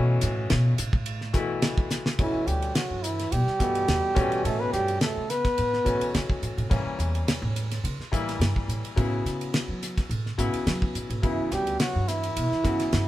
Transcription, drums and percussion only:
0.21 snare soft
0.21 hi-hat pedal medium
0.21 ride bell medium
0.50 snare loud
0.50 ride bell medium
0.78 snare soft
0.78 hi-hat pedal loud
0.78 ride bell medium
0.93 kick medium
1.06 ride bell medium
1.21 snare soft
1.34 kick medium
1.34 snare soft
1.34 hi-hat pedal medium
1.62 snare loud
1.62 ride bell medium
1.78 kick medium
1.90 snare medium
1.90 hi-hat pedal loud
2.06 snare medium
2.19 kick medium
2.19 ride medium
2.47 hi-hat pedal medium
2.47 ride medium
2.62 ride medium
2.75 snare loud
2.75 ride medium
3.04 hi-hat pedal medium
3.04 ride medium
3.19 snare soft
3.19 ride medium
3.32 ride medium
3.47 snare soft
3.60 kick medium
3.60 snare soft
3.60 hi-hat pedal medium
3.60 ride medium
3.75 ride medium
3.88 snare loud
3.88 ride medium
4.16 kick loud
4.16 hi-hat pedal medium
4.16 ride medium
4.32 ride soft
4.45 ride medium
4.73 snare soft
4.73 hi-hat pedal medium
4.73 ride medium
4.88 ride medium
5.01 snare loud
5.01 ride medium
5.30 snare soft
5.30 hi-hat pedal medium
5.30 ride medium
5.45 kick medium
5.45 snare soft
5.45 ride medium
5.58 ride medium
5.73 snare soft
5.86 kick medium
5.86 hi-hat pedal medium
5.86 ride medium
6.01 ride medium
6.15 snare medium
6.15 ride medium
6.30 kick medium
6.43 hi-hat pedal medium
6.43 ride medium
6.58 ride soft
6.71 kick medium
6.71 ride medium
7.00 hi-hat pedal medium
7.00 ride medium
7.15 ride medium
7.28 snare loud
7.28 ride medium
7.56 hi-hat pedal medium
7.56 ride medium
7.71 snare soft
7.71 ride medium
7.85 ride medium
8.00 snare soft
8.13 kick medium
8.13 hi-hat pedal medium
8.13 ride medium
8.29 snare soft
8.29 ride medium
8.41 snare loud
8.41 ride medium
8.56 kick medium
8.69 hi-hat pedal medium
8.69 ride medium
8.85 ride soft
8.97 kick medium
8.97 ride medium
9.26 snare soft
9.26 hi-hat pedal medium
9.26 ride medium
9.41 ride medium
9.54 snare loud
9.54 ride medium
9.83 snare soft
9.83 hi-hat pedal medium
9.83 ride medium
9.98 kick medium
9.98 snare soft
9.98 ride medium
10.11 ride medium
10.26 snare soft
10.39 kick medium
10.39 snare soft
10.39 hi-hat pedal medium
10.39 ride medium
10.54 ride medium
10.67 snare loud
10.67 ride medium
10.82 kick medium
10.95 hi-hat pedal medium
10.95 ride medium
11.10 ride medium
11.23 kick medium
11.23 ride medium
11.52 snare soft
11.52 hi-hat pedal medium
11.52 ride medium
11.67 ride medium
11.80 snare loud
11.80 ride medium
12.08 snare soft
12.08 hi-hat pedal medium
12.08 ride medium
12.23 ride medium
12.37 ride medium
12.52 snare soft
12.65 kick medium
12.65 snare soft
12.65 hi-hat pedal medium
12.65 ride medium
12.80 snare soft
12.80 ride medium
12.93 snare loud
12.93 ride medium

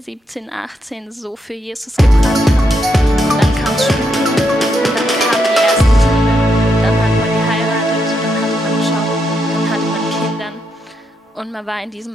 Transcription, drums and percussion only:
1.99 kick loud
1.99 snare soft
1.99 closed hi-hat medium
1.99 tambourine medium
2.11 closed hi-hat soft
2.11 tambourine soft
2.23 open hi-hat medium
2.35 closed hi-hat soft
2.35 tambourine medium
2.47 kick loud
2.47 snare medium
2.47 closed hi-hat medium
2.47 tambourine medium
2.59 closed hi-hat soft
2.59 tambourine soft
2.71 open hi-hat loud
2.83 closed hi-hat soft
2.83 tambourine medium
2.95 kick loud
2.95 snare medium
2.95 closed hi-hat medium
2.95 tambourine medium
3.06 closed hi-hat soft
3.06 tambourine soft
3.18 cross-stick medium
3.18 open hi-hat loud
3.30 closed hi-hat soft
3.30 tambourine medium
3.42 kick loud
3.42 snare medium
3.42 closed hi-hat medium
3.42 tambourine medium
3.54 closed hi-hat soft
3.54 tambourine soft
3.66 open hi-hat loud
3.78 closed hi-hat soft
3.78 tambourine medium
3.90 kick loud
3.90 snare medium
3.90 closed hi-hat medium
3.90 tambourine medium
4.02 closed hi-hat soft
4.02 tambourine soft
4.14 snare medium
4.14 open hi-hat loud
4.26 closed hi-hat soft
4.26 tambourine medium
4.37 kick loud
4.37 snare medium
4.37 closed hi-hat medium
4.37 tambourine medium
4.49 closed hi-hat soft
4.49 tambourine soft
4.61 snare medium
4.61 open hi-hat loud
4.73 closed hi-hat soft
4.73 tambourine medium
4.85 kick loud
4.85 snare medium
4.85 closed hi-hat medium
4.85 tambourine medium
4.97 snare medium
4.97 closed hi-hat soft
4.97 tambourine soft
5.09 snare medium
5.09 open hi-hat loud
5.21 snare medium
5.21 tambourine medium
5.33 kick loud
5.33 snare loud
5.33 closed hi-hat medium
5.33 tambourine medium
5.45 snare medium
5.45 closed hi-hat soft
5.45 tambourine soft
5.56 snare loud
5.56 open hi-hat loud
5.68 snare loud
5.68 tambourine medium
5.80 kick loud
5.80 crash medium

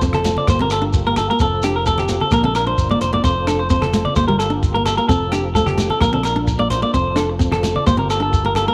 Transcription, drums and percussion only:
0.01 kick medium
0.01 shekere medium
0.13 cross-stick medium
0.13 high conga medium
0.24 closed hi-hat soft
0.24 low conga medium
0.24 shekere medium
0.37 high conga medium
0.47 kick medium
0.47 cross-stick medium
0.47 high conga medium
0.47 shekere medium
0.59 high conga medium
0.70 cross-stick medium
0.70 closed hi-hat soft
0.70 shekere medium
0.93 kick medium
0.93 shekere medium
1.16 cross-stick medium
1.16 closed hi-hat soft
1.16 low conga medium
1.16 shekere medium
1.39 kick medium
1.39 shekere medium
1.62 cross-stick medium
1.62 closed hi-hat medium
1.62 shekere medium
1.86 kick medium
1.86 shekere loud
1.98 cross-stick medium
1.98 high conga medium
2.08 closed hi-hat soft
2.08 low conga medium
2.08 shekere medium
2.21 high conga medium
2.31 kick medium
2.31 cross-stick medium
2.31 high conga medium
2.31 shekere medium
2.43 high conga medium
2.55 cross-stick medium
2.55 closed hi-hat soft
2.55 shekere medium
2.78 kick medium
2.78 shekere medium
2.90 high conga medium
3.01 closed hi-hat soft
3.01 low conga medium
3.01 shekere medium
3.13 low conga medium
3.24 kick medium
3.24 shekere medium
3.47 cross-stick medium
3.47 closed hi-hat soft
3.47 shekere medium
3.70 kick medium
3.70 shekere medium
3.82 cross-stick medium
3.82 high conga medium
3.93 closed hi-hat soft
3.93 low conga medium
3.93 shekere medium
4.05 high conga medium
4.16 kick loud
4.16 cross-stick medium
4.16 high conga medium
4.16 shekere medium
4.28 high conga medium
4.40 cross-stick medium
4.40 closed hi-hat medium
4.40 shekere medium
4.63 kick medium
4.63 shekere medium
4.86 cross-stick medium
4.86 closed hi-hat soft
4.86 low conga medium
4.86 shekere medium
5.09 kick medium
5.09 shekere medium
5.32 cross-stick medium
5.32 closed hi-hat soft
5.32 shekere medium
5.55 kick medium
5.55 shekere medium
5.67 cross-stick medium
5.67 high conga medium
5.78 closed hi-hat soft
5.78 low conga medium
5.78 shekere medium
5.90 high conga medium
6.01 kick medium
6.01 cross-stick medium
6.01 high conga medium
6.01 shekere medium
6.13 high conga medium
6.23 cross-stick medium
6.23 closed hi-hat soft
6.23 shekere medium
6.47 kick medium
6.47 shekere medium
6.70 closed hi-hat soft
6.70 low conga medium
6.70 shekere medium
6.94 kick medium
6.94 shekere medium
7.17 cross-stick medium
7.17 closed hi-hat soft
7.17 shekere medium
7.40 kick medium
7.40 shekere medium
7.52 cross-stick medium
7.52 high conga medium
7.63 closed hi-hat soft
7.63 low conga medium
7.63 shekere medium
7.76 high conga medium
7.87 kick loud
7.87 cross-stick medium
7.87 high conga medium
7.87 shekere medium
7.98 high conga medium
8.10 cross-stick medium
8.10 closed hi-hat soft
8.10 shekere medium
8.33 kick medium
8.33 shekere medium
8.55 cross-stick medium
8.55 closed hi-hat soft
8.55 low conga medium
8.55 shekere medium

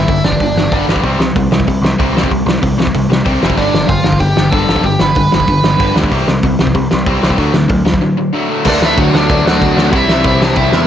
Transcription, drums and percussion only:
0.08 kick loud
0.08 open hi-hat medium
0.24 snare loud
0.32 kick medium
0.40 kick medium
0.40 open hi-hat medium
0.57 snare loud
0.72 kick loud
0.72 open hi-hat medium
0.89 snare loud
0.96 kick medium
1.04 kick medium
1.04 open hi-hat soft
1.20 snare loud
1.36 kick loud
1.36 open hi-hat medium
1.52 snare loud
1.60 kick medium
1.68 kick medium
1.68 open hi-hat medium
1.85 snare loud
2.00 kick loud
2.00 open hi-hat medium
2.17 snare loud
2.24 kick medium
2.31 kick medium
2.31 open hi-hat medium
2.48 snare loud
2.63 kick loud
2.63 open hi-hat medium
2.80 snare loud
2.87 kick medium
2.95 kick medium
2.95 open hi-hat medium
3.12 snare loud
3.25 kick loud
3.25 open hi-hat medium
3.43 snare loud
3.50 kick medium
3.58 kick medium
3.58 open hi-hat medium
3.74 snare loud
3.89 kick loud
3.89 open hi-hat medium
4.04 snare loud
4.13 kick medium
4.19 kick medium
4.19 open hi-hat medium
4.37 snare loud
4.52 kick loud
4.52 open hi-hat medium
4.69 snare loud
4.76 kick medium
4.83 kick medium
4.83 open hi-hat medium
4.99 snare loud
5.15 kick loud
5.15 open hi-hat medium
5.32 snare loud
5.40 kick medium
5.47 kick medium
5.47 open hi-hat medium
5.64 snare loud
5.80 kick loud
5.80 open hi-hat medium
5.96 snare loud
6.04 kick medium
6.12 kick medium
6.12 open hi-hat medium
6.28 snare loud
6.43 kick loud
6.43 open hi-hat medium
6.59 snare loud
6.67 kick medium
6.75 kick loud
6.75 open hi-hat medium
6.91 snare loud
7.06 kick loud
7.06 open hi-hat medium
7.23 snare loud
7.30 kick medium
7.38 kick medium
7.38 open hi-hat medium
7.54 snare loud
7.69 kick loud
7.69 open hi-hat medium
7.86 snare loud
7.94 kick medium
8.65 kick loud
8.65 crash loud
8.82 snare loud
8.98 kick loud
8.98 ride medium
9.15 snare loud
9.30 kick loud
9.30 ride medium
9.47 snare loud
9.62 kick loud
9.62 ride medium
9.78 snare loud
9.93 kick loud
9.93 ride medium
10.09 snare loud
10.24 kick loud
10.24 ride medium
10.42 snare loud
10.56 kick loud
10.56 ride medium
10.73 snare loud

